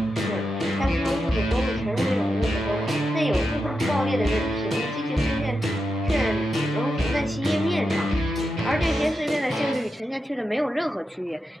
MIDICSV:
0, 0, Header, 1, 3, 480
1, 0, Start_track
1, 0, Tempo, 455927
1, 1615, Time_signature, 4, 2, 24, 8
1, 10529, End_track
2, 0, Start_track
2, 0, Title_t, "Overdriven electric guitar"
2, 0, Program_c, 0, 29
2, 0, Note_on_c, 0, 45, 71
2, 138, Note_off_c, 0, 45, 0
2, 180, Note_on_c, 0, 43, 97
2, 651, Note_off_c, 0, 43, 0
2, 664, Note_on_c, 0, 43, 114
2, 893, Note_off_c, 0, 43, 0
2, 919, Note_on_c, 0, 52, 100
2, 1379, Note_off_c, 0, 52, 0
2, 1385, Note_on_c, 0, 45, 110
2, 1612, Note_off_c, 0, 45, 0
2, 1636, Note_on_c, 0, 45, 115
2, 1858, Note_off_c, 0, 45, 0
2, 1877, Note_on_c, 0, 45, 69
2, 2057, Note_off_c, 0, 45, 0
2, 2093, Note_on_c, 0, 43, 103
2, 2564, Note_on_c, 0, 45, 113
2, 2565, Note_off_c, 0, 43, 0
2, 3028, Note_off_c, 0, 45, 0
2, 3032, Note_on_c, 0, 50, 101
2, 3505, Note_off_c, 0, 50, 0
2, 3510, Note_on_c, 0, 45, 108
2, 3752, Note_off_c, 0, 45, 0
2, 3768, Note_on_c, 0, 45, 71
2, 3961, Note_off_c, 0, 45, 0
2, 4001, Note_on_c, 0, 43, 112
2, 4469, Note_on_c, 0, 45, 115
2, 4477, Note_off_c, 0, 43, 0
2, 4951, Note_off_c, 0, 45, 0
2, 4980, Note_on_c, 0, 50, 106
2, 5446, Note_off_c, 0, 50, 0
2, 5450, Note_on_c, 0, 45, 108
2, 5668, Note_off_c, 0, 45, 0
2, 5680, Note_on_c, 0, 45, 69
2, 5876, Note_off_c, 0, 45, 0
2, 5929, Note_on_c, 0, 43, 103
2, 6401, Note_off_c, 0, 43, 0
2, 6426, Note_on_c, 0, 45, 119
2, 6884, Note_off_c, 0, 45, 0
2, 6888, Note_on_c, 0, 50, 104
2, 7350, Note_off_c, 0, 50, 0
2, 7354, Note_on_c, 0, 45, 110
2, 7581, Note_off_c, 0, 45, 0
2, 7594, Note_on_c, 0, 45, 73
2, 7793, Note_off_c, 0, 45, 0
2, 7824, Note_on_c, 0, 43, 111
2, 8307, Note_off_c, 0, 43, 0
2, 8320, Note_on_c, 0, 43, 115
2, 8542, Note_on_c, 0, 52, 102
2, 8558, Note_off_c, 0, 43, 0
2, 9026, Note_off_c, 0, 52, 0
2, 9031, Note_on_c, 0, 45, 104
2, 9263, Note_off_c, 0, 45, 0
2, 9274, Note_on_c, 0, 52, 85
2, 9276, Note_on_c, 0, 45, 92
2, 9285, Note_on_c, 0, 69, 102
2, 9289, Note_on_c, 0, 57, 96
2, 9289, Note_on_c, 0, 61, 102
2, 9476, Note_off_c, 0, 52, 0
2, 9477, Note_off_c, 0, 45, 0
2, 9482, Note_off_c, 0, 69, 0
2, 9484, Note_off_c, 0, 57, 0
2, 9484, Note_off_c, 0, 61, 0
2, 10004, Note_on_c, 0, 52, 91
2, 10009, Note_on_c, 0, 45, 87
2, 10013, Note_on_c, 0, 57, 86
2, 10018, Note_on_c, 0, 61, 98
2, 10025, Note_on_c, 0, 69, 98
2, 10203, Note_off_c, 0, 52, 0
2, 10206, Note_off_c, 0, 45, 0
2, 10208, Note_off_c, 0, 57, 0
2, 10210, Note_off_c, 0, 61, 0
2, 10214, Note_off_c, 0, 69, 0
2, 10529, End_track
3, 0, Start_track
3, 0, Title_t, "Drums"
3, 165, Note_on_c, 9, 49, 65
3, 173, Note_on_c, 9, 38, 114
3, 186, Note_on_c, 9, 54, 92
3, 270, Note_off_c, 9, 49, 0
3, 278, Note_off_c, 9, 38, 0
3, 291, Note_off_c, 9, 54, 0
3, 631, Note_on_c, 9, 49, 58
3, 640, Note_on_c, 9, 38, 112
3, 737, Note_off_c, 9, 49, 0
3, 745, Note_off_c, 9, 38, 0
3, 882, Note_on_c, 9, 36, 115
3, 987, Note_off_c, 9, 36, 0
3, 1104, Note_on_c, 9, 49, 61
3, 1113, Note_on_c, 9, 38, 109
3, 1132, Note_on_c, 9, 54, 86
3, 1209, Note_off_c, 9, 49, 0
3, 1218, Note_off_c, 9, 38, 0
3, 1237, Note_off_c, 9, 54, 0
3, 1357, Note_on_c, 9, 36, 110
3, 1462, Note_off_c, 9, 36, 0
3, 1585, Note_on_c, 9, 49, 54
3, 1594, Note_on_c, 9, 38, 111
3, 1597, Note_on_c, 9, 36, 108
3, 1691, Note_off_c, 9, 49, 0
3, 1699, Note_off_c, 9, 38, 0
3, 1702, Note_off_c, 9, 36, 0
3, 2071, Note_on_c, 9, 49, 61
3, 2080, Note_on_c, 9, 38, 110
3, 2080, Note_on_c, 9, 54, 91
3, 2177, Note_off_c, 9, 49, 0
3, 2185, Note_off_c, 9, 38, 0
3, 2186, Note_off_c, 9, 54, 0
3, 2552, Note_on_c, 9, 36, 107
3, 2553, Note_on_c, 9, 49, 59
3, 2561, Note_on_c, 9, 38, 116
3, 2658, Note_off_c, 9, 36, 0
3, 2658, Note_off_c, 9, 49, 0
3, 2666, Note_off_c, 9, 38, 0
3, 3028, Note_on_c, 9, 49, 64
3, 3036, Note_on_c, 9, 38, 114
3, 3041, Note_on_c, 9, 54, 106
3, 3133, Note_off_c, 9, 49, 0
3, 3141, Note_off_c, 9, 38, 0
3, 3146, Note_off_c, 9, 54, 0
3, 3516, Note_on_c, 9, 36, 98
3, 3517, Note_on_c, 9, 49, 63
3, 3525, Note_on_c, 9, 38, 105
3, 3621, Note_off_c, 9, 36, 0
3, 3622, Note_off_c, 9, 49, 0
3, 3630, Note_off_c, 9, 38, 0
3, 3998, Note_on_c, 9, 54, 97
3, 3999, Note_on_c, 9, 49, 60
3, 4007, Note_on_c, 9, 38, 117
3, 4103, Note_off_c, 9, 54, 0
3, 4104, Note_off_c, 9, 49, 0
3, 4113, Note_off_c, 9, 38, 0
3, 4477, Note_on_c, 9, 36, 102
3, 4483, Note_on_c, 9, 49, 60
3, 4492, Note_on_c, 9, 38, 111
3, 4582, Note_off_c, 9, 36, 0
3, 4589, Note_off_c, 9, 49, 0
3, 4597, Note_off_c, 9, 38, 0
3, 4954, Note_on_c, 9, 49, 63
3, 4962, Note_on_c, 9, 38, 112
3, 4962, Note_on_c, 9, 54, 85
3, 5059, Note_off_c, 9, 49, 0
3, 5068, Note_off_c, 9, 38, 0
3, 5068, Note_off_c, 9, 54, 0
3, 5439, Note_on_c, 9, 36, 108
3, 5439, Note_on_c, 9, 49, 57
3, 5447, Note_on_c, 9, 38, 104
3, 5544, Note_off_c, 9, 36, 0
3, 5544, Note_off_c, 9, 49, 0
3, 5552, Note_off_c, 9, 38, 0
3, 5917, Note_on_c, 9, 54, 87
3, 5923, Note_on_c, 9, 49, 59
3, 5931, Note_on_c, 9, 38, 115
3, 6022, Note_off_c, 9, 54, 0
3, 6028, Note_off_c, 9, 49, 0
3, 6037, Note_off_c, 9, 38, 0
3, 6403, Note_on_c, 9, 36, 111
3, 6408, Note_on_c, 9, 49, 62
3, 6416, Note_on_c, 9, 38, 114
3, 6508, Note_off_c, 9, 36, 0
3, 6513, Note_off_c, 9, 49, 0
3, 6521, Note_off_c, 9, 38, 0
3, 6876, Note_on_c, 9, 54, 82
3, 6887, Note_on_c, 9, 49, 62
3, 6896, Note_on_c, 9, 38, 111
3, 6982, Note_off_c, 9, 54, 0
3, 6993, Note_off_c, 9, 49, 0
3, 7001, Note_off_c, 9, 38, 0
3, 7360, Note_on_c, 9, 36, 105
3, 7362, Note_on_c, 9, 49, 59
3, 7371, Note_on_c, 9, 38, 110
3, 7465, Note_off_c, 9, 36, 0
3, 7468, Note_off_c, 9, 49, 0
3, 7476, Note_off_c, 9, 38, 0
3, 7839, Note_on_c, 9, 54, 81
3, 7841, Note_on_c, 9, 49, 66
3, 7849, Note_on_c, 9, 38, 121
3, 7944, Note_off_c, 9, 54, 0
3, 7946, Note_off_c, 9, 49, 0
3, 7955, Note_off_c, 9, 38, 0
3, 8314, Note_on_c, 9, 49, 63
3, 8322, Note_on_c, 9, 38, 118
3, 8419, Note_off_c, 9, 49, 0
3, 8428, Note_off_c, 9, 38, 0
3, 8559, Note_on_c, 9, 36, 106
3, 8664, Note_off_c, 9, 36, 0
3, 8797, Note_on_c, 9, 54, 94
3, 8815, Note_on_c, 9, 38, 63
3, 8902, Note_off_c, 9, 54, 0
3, 8920, Note_off_c, 9, 38, 0
3, 9043, Note_on_c, 9, 45, 97
3, 9148, Note_off_c, 9, 45, 0
3, 9169, Note_on_c, 9, 43, 81
3, 9274, Note_off_c, 9, 43, 0
3, 9286, Note_on_c, 9, 36, 109
3, 9295, Note_on_c, 9, 57, 110
3, 9391, Note_off_c, 9, 36, 0
3, 9401, Note_off_c, 9, 57, 0
3, 9520, Note_on_c, 9, 54, 72
3, 9625, Note_off_c, 9, 54, 0
3, 9760, Note_on_c, 9, 46, 51
3, 9763, Note_on_c, 9, 54, 82
3, 9769, Note_on_c, 9, 38, 109
3, 9866, Note_off_c, 9, 46, 0
3, 9868, Note_off_c, 9, 54, 0
3, 9874, Note_off_c, 9, 38, 0
3, 10011, Note_on_c, 9, 54, 69
3, 10116, Note_off_c, 9, 54, 0
3, 10243, Note_on_c, 9, 54, 67
3, 10254, Note_on_c, 9, 46, 55
3, 10349, Note_off_c, 9, 54, 0
3, 10359, Note_off_c, 9, 46, 0
3, 10497, Note_on_c, 9, 54, 23
3, 10529, Note_off_c, 9, 54, 0
3, 10529, End_track
0, 0, End_of_file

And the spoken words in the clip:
是，大部分物质都会沉入这种物质中，但有部分爆裂的人体和机器碎片。却能浮在其液面上，而这些碎片的性质与沉下去的没有任何区别。